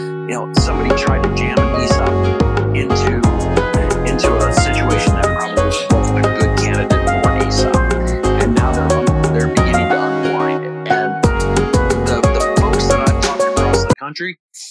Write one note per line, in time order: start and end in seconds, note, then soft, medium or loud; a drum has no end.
0.00 0.54 D#3 medium
0.00 0.54 C#4 medium
0.00 0.54 F#4 medium
0.56 0.98 F#1 loud
0.56 3.21 G#3 medium
0.56 1.03 A#3 medium
0.56 3.21 A#3 medium
0.56 3.21 F#4 medium
0.56 1.03 F#4 medium
0.56 1.03 G#4 loud
0.56 kick loud
0.90 1.05 C#4 medium
0.90 1.05 G#4 medium
0.90 1.06 A#4 medium
0.90 1.01 C#5 medium
0.90 cross-stick medium
1.07 1.48 F#1 medium
1.07 1.53 A#3 medium
1.07 1.53 F#4 medium
1.07 1.53 G#4 medium
1.07 kick medium
1.24 cross-stick medium
1.40 muted nylon-string guitar stroke medium
1.57 1.84 F1 medium
1.57 1.88 A#3 medium
1.57 1.71 C#4 medium
1.57 1.88 F#4 medium
1.57 1.88 G#4 medium
1.57 1.72 G#4 medium
1.57 1.72 A#4 medium
1.57 1.68 C#5 medium
1.57 kick medium
1.74 1.85 D#5 medium
1.90 2.31 F#1 medium
1.90 2.36 A#3 medium
1.90 2.36 F#4 medium
1.90 2.36 G#4 loud
1.90 2.01 C#5 medium
1.90 kick medium
2.07 cross-stick medium
2.23 2.38 C#4 medium
2.23 2.39 G#4 medium
2.23 2.39 A#4 medium
2.40 2.81 G#1 medium
2.40 2.56 A#3 medium
2.40 2.57 F#4 medium
2.40 2.57 G#4 medium
2.40 2.51 A#4 medium
2.40 kick medium
2.57 cross-stick medium
2.90 3.17 F#1 medium
2.90 3.06 A#3 medium
2.90 3.05 C#4 medium
2.90 3.07 F#4 medium
2.90 3.07 G#4 medium
2.90 3.05 G#4 medium
2.90 3.06 A#4 medium
3.07 cross-stick medium
3.23 3.64 F1 loud
3.23 5.74 F3 medium
3.23 5.74 B3 medium
3.23 3.69 D#4 medium
3.23 5.74 D#4 medium
3.23 3.70 F4 medium
3.23 5.74 G#4 medium
3.23 3.70 G#4 loud
3.23 kick loud
3.23 shaker medium
3.40 shaker medium
3.57 3.71 D#4 medium
3.57 3.72 G#4 medium
3.57 3.68 B4 medium
3.57 3.72 B4 loud
3.57 cross-stick loud
3.57 shaker soft
3.73 4.14 F1 loud
3.73 4.19 D#4 medium
3.73 4.20 F4 medium
3.73 4.20 G#4 medium
3.73 kick medium
3.73 shaker medium
3.91 cross-stick medium
3.91 shaker medium
4.07 muted nylon-string guitar stroke soft
4.07 shaker medium
4.23 4.51 A#1 medium
4.23 4.38 D#4 medium
4.23 4.54 D#4 medium
4.23 4.54 F4 medium
4.23 4.39 G#4 medium
4.23 4.55 G#4 medium
4.23 4.39 B4 medium
4.23 4.34 C#5 medium
4.23 shaker medium
4.41 4.51 D#5 medium
4.41 shaker medium
4.57 4.98 G#1 loud
4.57 5.03 D#4 medium
4.57 5.03 F4 medium
4.57 5.03 G#4 loud
4.57 5.04 F5 loud
4.57 kick medium
4.57 shaker medium
4.74 shaker soft
4.90 5.05 D#4 medium
4.90 5.05 G#4 medium
4.90 5.06 B4 medium
4.90 shaker medium
5.07 5.34 F1 medium
5.07 5.23 D#4 medium
5.07 5.23 F4 medium
5.07 5.24 G#4 medium
5.07 kick medium
5.07 shaker medium
5.23 5.34 D#5 medium
5.23 cross-stick loud
5.23 shaker medium
5.40 shaker soft
5.57 5.70 F1 medium
5.57 5.72 D#4 medium
5.57 5.72 G#4 medium
5.57 5.72 B4 loud
5.57 5.68 C#5 medium
5.57 shaker soft
5.74 shaker medium
5.90 6.31 G#1 loud
5.90 8.55 G#3 medium
5.90 6.36 C4 loud
5.90 8.54 C4 medium
5.90 6.36 F#4 medium
5.90 11.20 F#4 medium
5.90 6.37 G#4 loud
5.90 kick loud
5.90 shaker medium
6.07 shaker medium
6.23 6.38 D#4 medium
6.23 6.39 F#4 medium
6.23 6.39 C5 medium
6.23 6.35 D#5 medium
6.23 cross-stick medium
6.23 shaker soft
6.40 6.81 G#1 medium
6.40 6.86 C4 medium
6.40 6.86 F#4 medium
6.40 6.87 G#4 medium
6.40 kick medium
6.40 shaker medium
6.57 cross-stick medium
6.57 shaker medium
6.74 muted nylon-string guitar stroke medium
6.74 shaker medium
6.90 7.17 F#1 medium
6.90 7.21 C4 medium
6.90 7.05 D#4 medium
6.90 7.21 F#4 medium
6.90 7.05 F#4 medium
6.90 7.21 G#4 medium
6.90 7.06 C5 loud
6.90 7.01 D#5 medium
6.90 kick medium
6.90 shaker soft
7.07 7.18 F5 medium
7.07 shaker medium
7.24 7.64 G#1 medium
7.24 7.70 C4 loud
7.24 7.70 F#4 medium
7.24 7.70 G#4 loud
7.24 7.34 D#5 medium
7.24 kick medium
7.24 shaker medium
7.40 cross-stick medium
7.40 shaker medium
7.57 7.72 D#4 medium
7.57 7.72 F#4 loud
7.57 7.73 C5 medium
7.57 shaker medium
7.74 8.14 A#1 medium
7.74 7.90 C4 medium
7.74 7.90 F#4 medium
7.74 7.90 G#4 medium
7.74 7.85 C5 medium
7.74 kick medium
7.74 shaker medium
7.90 cross-stick medium
7.90 shaker medium
8.07 shaker soft
8.23 8.51 G#1 medium
8.23 8.40 C4 medium
8.23 8.38 D#4 medium
8.23 8.40 F#4 medium
8.23 8.39 F#4 medium
8.23 8.40 G#4 medium
8.23 8.39 C5 medium
8.23 shaker soft
8.41 cross-stick medium
8.41 shaker medium
8.56 8.98 D#2 loud
8.56 11.21 D#3 medium
8.56 9.03 C#4 medium
8.56 11.21 C#4 medium
8.56 9.03 D#4 medium
8.56 9.03 F#4 loud
8.56 kick loud
8.56 shaker medium
8.74 shaker medium
8.90 9.05 C#4 medium
8.90 9.05 F#4 medium
8.90 9.06 A#4 medium
8.90 9.01 C#5 medium
8.90 closed hi-hat medium
8.90 shaker soft
9.07 9.48 D#2 medium
9.07 9.53 C#4 medium
9.07 9.53 D#4 medium
9.07 9.53 F#4 medium
9.07 kick medium
9.07 shaker medium
9.24 cross-stick medium
9.24 shaker medium
9.40 muted nylon-string guitar stroke soft
9.40 shaker medium
9.57 9.84 F2 loud
9.57 9.72 C#4 medium
9.57 9.88 C#4 medium
9.57 9.88 D#4 medium
9.57 9.88 F#4 medium
9.57 9.72 F#4 medium
9.57 9.72 A#4 loud
9.57 9.68 D#5 medium
9.57 kick medium
9.57 closed hi-hat medium
9.57 shaker soft
9.74 9.85 F5 medium
9.74 shaker medium
9.90 10.36 C#4 medium
9.90 10.36 D#4 medium
9.90 10.36 F#4 loud
9.90 10.38 F#5 loud
10.23 10.38 C#4 medium
10.23 10.39 F#4 medium
10.23 10.39 A#4 loud
10.40 10.56 C#4 medium
10.40 10.57 D#4 medium
10.40 10.57 F#4 medium
10.90 11.05 C#4 medium
10.90 11.05 F#4 medium
10.90 11.06 A#4 medium
10.90 11.01 F#5 medium
11.23 11.64 F#1 loud
11.23 13.73 G#3 medium
11.23 11.69 A#3 medium
11.23 13.73 A#3 medium
11.23 11.69 F#4 medium
11.23 13.73 F#4 medium
11.23 11.70 G#4 loud
11.23 11.35 A#4 loud
11.23 kick loud
11.23 shaker medium
11.23 maracas medium
11.40 maracas medium
11.40 shaker medium
11.56 11.71 C#4 medium
11.56 11.72 G#4 medium
11.56 11.72 A#4 medium
11.56 cross-stick loud
11.56 closed hi-hat medium
11.56 shaker soft
11.73 12.14 F1 medium
11.73 12.19 A#3 medium
11.73 12.19 F#4 medium
11.73 12.20 G#4 medium
11.73 11.85 B4 medium
11.73 kick medium
11.73 maracas medium
11.73 shaker medium
11.90 cross-stick medium
11.90 maracas medium
11.90 shaker medium
12.07 muted nylon-string guitar stroke soft
12.07 shaker medium
12.07 maracas medium
12.23 12.54 A#3 medium
12.23 12.38 C#4 medium
12.23 12.54 F#4 medium
12.23 12.54 G#4 medium
12.23 12.39 G#4 loud
12.23 12.39 A#4 medium
12.23 12.34 C#5 medium
12.23 kick medium
12.23 closed hi-hat medium
12.23 shaker medium
12.40 12.51 D#5 medium
12.40 maracas medium
12.40 shaker medium
12.56 12.98 F#1 loud
12.56 13.03 A#3 medium
12.56 13.03 F#4 medium
12.56 13.03 G#4 loud
12.56 kick medium
12.56 shaker medium
12.56 maracas medium
12.73 cross-stick medium
12.73 maracas medium
12.73 shaker medium
12.89 13.05 C#4 medium
12.89 13.05 G#4 medium
12.89 13.06 A#4 loud
12.89 13.01 C#5 medium
12.89 closed hi-hat medium
12.89 shaker medium
13.06 13.20 F#1 medium
13.06 13.23 A#3 medium
13.06 13.23 F#4 medium
13.06 13.23 G#4 medium
13.06 kick loud
13.06 maracas medium
13.06 shaker medium
13.23 cross-stick loud
13.23 clap medium
13.23 shaker medium
13.23 maracas medium
13.39 13.50 C#5 medium
13.39 maracas medium
13.39 shaker soft
13.56 13.84 F#1 medium
13.56 13.73 A#3 medium
13.56 13.71 C#4 medium
13.56 13.73 F#4 medium
13.56 13.73 G#4 medium
13.56 13.72 G#4 medium
13.56 13.72 A#4 medium
13.56 closed hi-hat medium
13.56 shaker soft
13.73 13.84 A#4 medium
13.73 cross-stick medium
13.73 maracas medium
13.73 shaker medium
13.90 13.93 D#4 loud
13.90 13.93 F4 medium
13.90 13.93 B4 loud
13.90 shaker medium